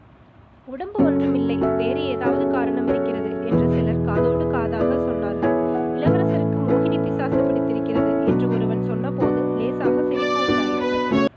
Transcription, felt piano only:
0.98 F#2 C#3 C#4 F#4 A4 C#5
1.61 C#4 F#4 A4 E5
2.25 C#4 F#4 G#4 C#5
2.32 A4
2.87 C#4 F#4 A4 C#5
3.51 E2 B2 B3 E4 G#4 B4
4.15 B3 E4 G#4 B4
4.79 B3 E4 G#4 D5
5.42 B3 E4 G#4 C#5 G#5
5.74 F#5
6.05 A2 E3 C#4 E4 A4 B4
6.68 C#4 E4 A4 B4
7.32 C#4 E4 A4 C5
7.40 C#5
7.95 C#4 E4 A4 C#5
8.26 B2 F#3 B3 D4 F#4 B4
9.20 B3 D4 F#4 D5
9.83 B3 D4 F#4 B4
10.47 B3 D4 F#4 B4
11.11 C#3 A3 C#4 F#4 A4

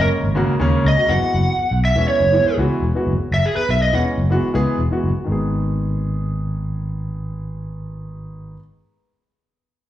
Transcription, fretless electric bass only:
0.23 G#1
0.48 muted fretless electric bass stroke
0.60 D#2
0.85 C#2
1.09 F#1
1.22 muted fretless electric bass stroke
1.34 F#1
1.59 muted fretless electric bass stroke
1.71 B1
1.96 E1
2.20 F#1
2.45 muted fretless electric bass stroke
2.58 C#2
2.82 E1
3.07 F#1
3.19 muted fretless electric bass stroke
3.31 F#1
3.57 muted fretless electric bass stroke
3.69 B1
3.93 E1
4.18 F#1
4.43 muted fretless electric bass stroke
4.55 C#2
4.79 E1
5.04 F#1
5.16 muted fretless electric bass stroke
5.28 G#1

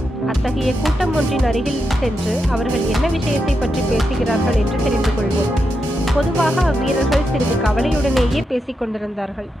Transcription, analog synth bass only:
0.09 C3
0.22 C3
0.35 G#1
0.75 G#1
1.01 G#2
1.13 C2
1.40 D#2
1.79 D#1
2.18 F2
2.84 F1
3.10 F2
3.22 A#1
3.62 D#2
3.74 F1
3.88 F1
4.14 F1
4.27 F2
4.40 F2
4.54 A#1
4.92 A#1
5.19 A#2
5.31 D#2
5.57 F2
5.96 G#1
6.35 C3
7.01 C2
7.27 C3
7.40 E2
7.79 A#2
7.92 C2
8.31 A#2

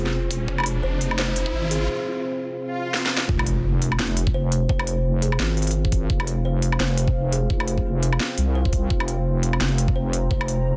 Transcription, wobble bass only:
Already playing: F1
0.27 E1
0.48 F1
0.83 F1
1.53 G#1
3.29 F1
3.99 F1
4.69 F1
5.40 G#1
6.10 F1
6.80 F1
7.50 F1
8.38 C2
8.90 F1
9.61 F1
10.31 F1

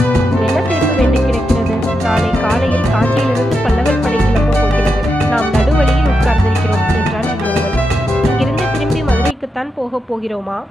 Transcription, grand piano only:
Already playing: B2 B3 B4
0.32 C3 C4 C5
0.65 E3 E4 F#4
0.99 C3 C4 C5
1.33 E3 E4 G4
1.50 C3 C4 C5
1.83 C3 C4 C5
2.00 F3 C4 F4
2.34 C3 C4 A4
2.67 F3 E4 F4
3.01 C3 C4 C5
3.35 E3 E4 G4
3.68 F#3 F#4 A4
3.85 D3 D4 D5
4.02 F#3 F#4 A4
4.36 D3 D4 D5
4.53 D3 D4 D5
4.70 G3 F#4 G4
5.04 D3 D4 D5
5.37 G3 F#4 G4
5.71 D#3 D#4 D#5
6.05 F#3 F#4 A4
6.38 F#3 F#4 A4
6.55 D#3 D#4 D#5
6.72 F#3 F#4 A4
7.06 E3 E4 E5
7.24 E3 E4 E5
7.40 G3 G4 B4
7.74 E3 E4 E5
8.07 G3 G4 B4
8.41 C3 C4 C5
8.74 E3 E4 G4
9.08 F#3 F#4 A4
9.25 D3 D4 D5

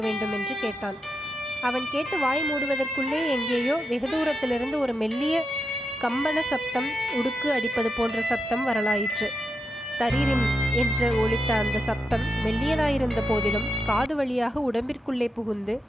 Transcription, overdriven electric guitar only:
0.03 G4
1.03 D5
2.06 C5
3.08 B4
3.55 A4
4.06 A4
5.11 C#5
6.09 B4
6.75 A4
7.08 B4
7.74 D5
8.09 E5
9.10 D5
10.10 C5
11.11 B4
12.11 A4
13.11 C#5

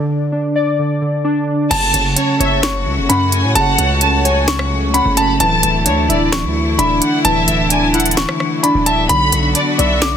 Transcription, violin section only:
1.71 A5
2.17 C#5
2.40 E5
3.09 F#5
3.32 G#5
3.55 F#5
4.02 A5
4.25 G#5
4.94 F#5
5.17 B5
5.40 A5
5.86 C#5
6.09 D5
6.79 E5
7.01 F#5
7.25 E5
7.71 G#5
7.94 F#5
8.86 E5
9.09 B5
9.56 D5
9.79 E5

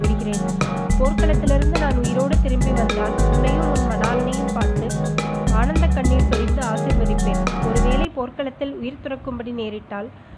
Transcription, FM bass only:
Already playing: D#1
0.90 D#1
1.18 G#1
1.47 G#1
2.33 G#1
3.19 G#1
5.47 G#1
5.76 C#2
6.05 C#2
6.90 D#1
7.76 D#1

